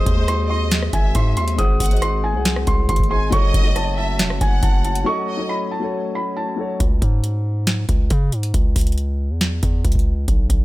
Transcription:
0.00 0.15 G#3 loud
0.00 3.29 G#3 medium
0.00 3.29 C4 medium
0.00 3.28 F#4 medium
0.00 0.16 G#4 medium
0.00 0.18 C5 medium
0.00 0.46 C5 loud
0.00 3.29 C5 medium
0.00 0.19 D#5 loud
0.00 0.26 D#6 loud
0.06 0.90 D#2 loud
0.06 kick loud
0.06 closed hi-hat medium
0.15 0.76 G#3 medium
0.15 0.77 G#4 medium
0.15 0.77 C5 medium
0.19 0.78 D#5 medium
0.28 0.48 C6 medium
0.28 cross-stick medium
0.28 closed hi-hat medium
0.50 0.91 D#5 medium
0.50 0.91 C6 medium
0.71 snare loud
0.71 closed hi-hat medium
0.82 cross-stick medium
0.93 1.14 G#1 loud
0.93 1.54 E5 medium
0.93 1.14 G#5 medium
0.93 kick loud
0.93 closed hi-hat medium
1.15 1.38 G#2 loud
1.15 1.35 C6 medium
1.15 kick loud
1.15 closed hi-hat medium
1.37 1.57 D#2 loud
1.37 1.57 C6 medium
1.37 closed hi-hat medium
1.48 closed hi-hat medium
1.56 1.79 G#1 loud
1.56 1.80 G#3 medium
1.56 1.80 G#4 medium
1.56 1.81 C5 medium
1.56 1.99 D#6 loud
1.56 kick loud
1.56 closed hi-hat medium
1.60 1.82 F#5 loud
1.80 2.36 G#1 loud
1.80 2.01 F#5 medium
1.80 kick loud
1.80 closed hi-hat medium
1.80 open hi-hat medium
1.86 2.20 G#3 medium
1.86 closed hi-hat medium
1.90 2.21 G#4 medium
1.90 2.21 C5 medium
1.90 2.22 D#5 medium
1.90 closed hi-hat medium
1.97 closed hi-hat soft
2.02 2.22 C6 medium
2.02 cross-stick medium
2.02 closed hi-hat medium
2.24 2.65 G#5 medium
2.32 2.66 C2 loud
2.32 2.86 G#3 medium
2.32 2.87 G#4 medium
2.32 2.87 C5 medium
2.37 2.88 F#5 medium
2.45 snare loud
2.45 closed hi-hat medium
2.56 cross-stick medium
2.67 2.88 C2 loud
2.67 2.87 C6 medium
2.67 kick loud
2.67 closed hi-hat medium
2.89 3.31 G#1 loud
2.89 3.09 C6 medium
2.89 kick loud
2.89 closed hi-hat medium
2.96 kick loud
2.96 closed hi-hat medium
3.04 closed hi-hat soft
3.08 3.24 G#3 medium
3.08 3.25 G#4 medium
3.08 3.26 C5 medium
3.08 3.31 G#5 medium
3.08 3.31 C6 medium
3.13 3.27 D#5 medium
3.30 3.53 F#1 loud
3.30 3.54 F#3 loud
3.30 6.77 A3 medium
3.30 6.77 C#4 medium
3.30 3.55 F#4 medium
3.30 6.77 F#4 medium
3.30 3.55 A4 loud
3.30 6.77 C#5 medium
3.30 3.94 D#5 loud
3.30 3.73 C#6 loud
3.30 kick loud
3.30 closed hi-hat medium
3.35 3.56 C#5 loud
3.54 4.21 F#1 loud
3.54 kick loud
3.54 closed hi-hat medium
3.63 4.24 F#3 medium
3.63 4.25 F#4 medium
3.63 4.25 A4 medium
3.67 4.26 C#5 medium
3.76 3.96 A5 medium
3.76 cross-stick medium
3.76 closed hi-hat medium
3.98 4.39 E5 medium
3.98 4.38 A5 medium
4.19 4.32 E1 loud
4.19 snare loud
4.19 closed hi-hat medium
4.30 4.41 F#1 loud
4.30 cross-stick medium
4.41 4.62 F#1 loud
4.41 5.02 F#5 medium
4.41 4.61 G#5 medium
4.41 kick loud
4.41 closed hi-hat medium
4.63 5.05 F#1 loud
4.63 4.83 A5 medium
4.63 kick loud
4.63 closed hi-hat medium
4.85 5.05 A5 medium
4.85 closed hi-hat medium
4.95 closed hi-hat medium
5.04 5.28 F#3 loud
5.04 5.28 F#4 medium
5.04 5.29 A4 medium
5.04 5.47 C#6 loud
5.08 5.30 D#5 loud
5.28 5.49 D#5 medium
5.37 5.68 F#3 medium
5.37 5.69 F#4 medium
5.37 5.69 A4 medium
5.42 5.70 C#5 medium
5.49 5.70 B5 medium
5.71 6.12 A5 medium
5.80 6.33 F#3 medium
5.80 6.34 F#4 medium
5.80 6.35 A4 medium
5.84 6.36 C#5 medium
6.15 6.35 B5 medium
6.37 6.77 A5 medium
6.56 6.72 F#3 medium
6.56 6.73 F#4 medium
6.56 6.74 A4 medium
6.61 6.74 C#5 medium
6.80 7.01 C#2 loud
6.80 kick loud
6.80 closed hi-hat medium
7.02 7.85 G#2 loud
7.02 kick loud
7.02 closed hi-hat medium
7.24 closed hi-hat medium
7.67 snare loud
7.67 closed hi-hat medium
7.89 8.10 C#2 loud
7.89 kick loud
7.89 closed hi-hat medium
8.10 8.34 C#3 loud
8.10 kick loud
8.10 closed hi-hat medium
8.32 8.53 G#2 loud
8.32 closed hi-hat medium
8.43 closed hi-hat medium
8.54 8.75 C#2 loud
8.54 kick loud
8.54 closed hi-hat medium
8.76 9.32 C#2 loud
8.76 kick loud
8.76 closed hi-hat medium
8.76 open hi-hat medium
8.81 closed hi-hat medium
8.87 closed hi-hat medium
8.92 closed hi-hat soft
8.98 closed hi-hat medium
9.30 9.61 E2 loud
9.41 snare loud
9.41 closed hi-hat medium
9.63 9.84 E2 loud
9.63 kick medium
9.63 closed hi-hat medium
9.85 10.26 C#2 loud
9.85 kick loud
9.85 closed hi-hat medium
9.92 kick loud
9.92 closed hi-hat medium
9.99 closed hi-hat soft
10.28 10.49 B1 loud
10.28 kick loud
10.28 closed hi-hat medium
10.50 10.64 B1 loud
10.50 kick loud
10.50 closed hi-hat medium

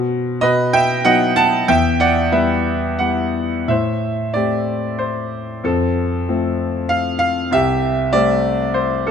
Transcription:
0.00 0.40 B2 medium
0.00 0.38 C5 medium
0.00 0.37 F#5 medium
0.41 1.64 B2 medium
0.41 0.71 B4 medium
0.41 0.70 D#5 loud
0.73 1.03 E5 medium
0.73 1.05 G5 loud
1.04 1.55 F#3 medium
1.04 1.55 B3 soft
1.04 1.55 D#4 medium
1.04 1.34 D#5 medium
1.04 1.34 F#5 loud
1.36 1.66 F#5 medium
1.36 1.65 A5 loud
1.68 3.65 E2 medium
1.68 1.98 E5 medium
1.68 1.98 G5 loud
2.00 2.30 D5 medium
2.00 2.30 F#5 medium
2.32 2.86 G3 soft
2.32 2.86 B3 soft
2.32 2.87 E4 medium
2.32 3.31 B4 medium
2.32 3.31 E5 medium
2.99 3.55 G3 soft
2.99 3.55 B3 soft
2.99 3.55 E4 soft
2.99 3.70 F#5 medium
3.68 5.59 A2 medium
3.68 4.64 C5 medium
3.68 4.36 E5 medium
4.34 5.60 A3 soft
4.34 5.60 C4 soft
4.34 5.60 G4 soft
4.34 4.95 D5 medium
4.99 5.65 C5 medium
5.64 7.48 F2 medium
5.64 6.27 C4 medium
5.64 6.55 A4 medium
6.28 7.49 F3 soft
6.28 7.49 A3 soft
6.28 7.49 C4 medium
6.89 7.17 F5 medium
7.19 7.52 F5 loud
7.51 9.10 C2 medium
7.51 8.42 G4 medium
7.51 8.16 E5 loud
8.13 9.10 G3 medium
8.13 9.10 A3 soft
8.13 9.10 C4 medium
8.13 8.77 D5 medium
8.74 9.07 C5 medium
9.07 9.10 A4 medium

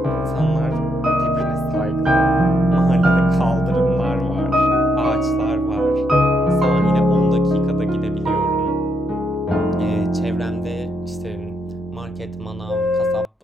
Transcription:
0.00 1.72 D#4 medium
0.00 2.10 C5 medium
0.00 2.10 C6 medium
0.04 2.05 C2 medium
0.38 2.12 D#3 medium
0.71 3.10 A#3 medium
1.04 2.70 D4 medium
1.04 2.11 D#5 medium
1.04 2.10 D#6 loud
1.40 2.71 G4 medium
1.73 2.11 D#4 medium
2.05 3.03 C2 medium
2.05 3.09 G5 medium
2.05 3.09 G6 loud
2.39 3.09 F3 medium
2.72 3.09 D4 soft
2.72 3.10 G4 medium
3.03 6.16 C2 medium
3.03 6.95 F5 medium
3.03 5.64 F6 loud
3.38 6.16 F#3 medium
3.71 5.76 B3 medium
4.04 5.39 C#4 medium
4.38 5.04 D#4 medium
4.52 6.10 D#5 medium
4.52 6.08 D#6 loud
4.71 6.16 F#4 medium
5.04 7.49 D#4 medium
5.04 8.96 C#5 medium
5.04 8.94 C#6 loud
5.41 7.14 C#4 medium
5.77 6.16 B3 medium
6.10 9.57 C#2 medium
6.10 10.02 D#5 medium
6.10 10.00 D#6 loud
6.46 10.36 F3 medium
6.61 10.53 C5 medium
6.61 9.58 C6 loud
6.81 9.08 G#3 medium
7.15 8.65 C#4 medium
7.51 8.26 D#4 medium
7.88 9.51 F4 medium
8.25 9.50 D#4 medium
8.25 9.57 A#4 medium
8.25 9.57 A#5 medium
8.66 9.57 C#4 soft
9.09 9.57 G#3 soft
9.47 13.25 F2 medium
9.47 13.25 G3 soft
9.47 13.25 A3 soft
9.47 13.25 C4 soft
9.47 13.25 D#4 soft
9.47 13.25 F5 medium
9.51 13.25 F1 soft
9.51 13.25 F4 medium
12.68 13.25 C5 medium

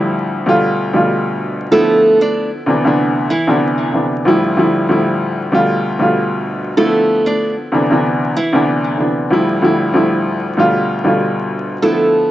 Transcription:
0.00 0.45 D2 loud
0.00 0.47 A2 medium
0.00 0.47 F3 medium
0.00 0.46 G3 medium
0.00 0.48 E4 medium
0.46 0.91 D2 medium
0.46 0.91 B2 medium
0.46 0.92 G3 medium
0.46 0.92 A3 medium
0.46 0.92 F4 loud
0.93 1.66 D2 medium
0.93 1.66 B2 medium
0.93 1.67 G3 medium
0.93 1.67 A3 medium
0.93 1.67 F4 loud
1.71 2.60 D3 medium
1.71 2.60 F3 medium
1.71 2.19 A3 medium
1.71 2.61 B3 medium
1.71 2.61 E4 loud
1.71 2.18 A4 loud
2.21 2.50 D4 medium
2.21 2.50 D5 medium
2.66 2.83 D2 medium
2.66 2.84 C3 medium
2.66 2.84 E3 medium
2.66 2.85 B3 medium
2.66 2.86 D4 medium
2.85 3.27 D2 medium
2.85 3.27 C3 medium
2.85 3.28 E3 medium
2.85 3.28 B3 medium
2.85 3.28 D4 loud
3.30 3.59 E3 medium
3.30 3.59 E4 medium
3.47 3.90 D2 loud
3.47 3.90 C3 medium
3.47 3.91 E3 medium
3.47 3.91 B3 medium
3.47 3.91 D4 loud
3.93 4.22 D2 medium
3.93 4.23 C3 medium
3.93 4.23 E3 medium
3.93 4.23 B3 medium
3.93 4.24 D4 medium
4.25 4.55 D2 medium
4.25 4.55 A2 medium
4.25 4.55 F3 medium
4.25 4.56 G3 medium
4.25 4.56 E4 loud
4.57 4.86 D2 medium
4.57 4.86 A2 medium
4.57 4.87 F3 medium
4.57 4.87 G3 medium
4.57 4.87 E4 loud
4.89 5.50 D2 loud
4.89 5.52 A2 medium
4.89 5.52 F3 medium
4.89 5.52 G3 medium
4.89 5.53 E4 loud
5.52 5.96 D2 loud
5.52 5.97 B2 medium
5.52 5.97 G3 medium
5.52 5.97 A3 medium
5.52 5.98 F4 loud
5.99 6.71 D2 medium
5.99 6.72 B2 medium
5.99 6.72 G3 medium
5.99 6.72 A3 medium
5.99 6.73 F4 loud
6.77 7.65 D3 medium
6.77 7.66 F3 medium
6.77 7.24 A3 medium
6.77 7.66 B3 medium
6.77 7.67 E4 loud
6.77 7.23 A4 loud
7.26 7.55 D4 medium
7.26 7.55 D5 medium
7.72 7.89 D2 medium
7.72 7.89 C3 medium
7.72 7.90 E3 medium
7.72 7.91 B3 medium
7.72 7.91 D4 medium
7.90 8.33 D2 medium
7.90 8.33 C3 medium
7.90 8.33 E3 medium
7.90 8.33 B3 medium
7.90 8.34 D4 loud
8.37 8.65 E3 medium
8.37 8.65 E4 medium
8.53 8.95 D2 loud
8.53 8.96 C3 medium
8.53 8.96 E3 medium
8.53 8.96 B3 medium
8.53 8.97 D4 loud
8.98 9.28 D2 medium
8.98 9.28 C3 medium
8.98 9.28 E3 medium
8.98 9.29 B3 medium
8.98 9.29 D4 medium
9.30 9.60 D2 medium
9.30 9.60 A2 medium
9.30 9.60 F3 medium
9.30 9.61 G3 medium
9.30 9.61 E4 loud
9.62 9.91 D2 loud
9.62 9.92 A2 medium
9.62 9.92 F3 medium
9.62 9.92 G3 medium
9.62 9.93 E4 loud
9.94 10.55 D2 loud
9.94 10.57 A2 medium
9.94 10.58 F3 medium
9.94 10.57 G3 medium
9.94 10.58 E4 loud
10.57 11.02 D2 medium
10.57 11.02 B2 medium
10.57 11.02 G3 medium
10.57 11.03 A3 medium
10.57 11.03 F4 loud
11.04 11.77 D2 medium
11.04 11.77 B2 medium
11.04 11.77 G3 medium
11.04 11.78 A3 medium
11.04 11.78 F4 medium
11.82 12.30 D3 medium
11.82 12.30 F3 medium
11.82 12.29 A3 medium
11.82 12.30 B3 medium
11.82 12.30 E4 loud
11.82 12.29 A4 loud

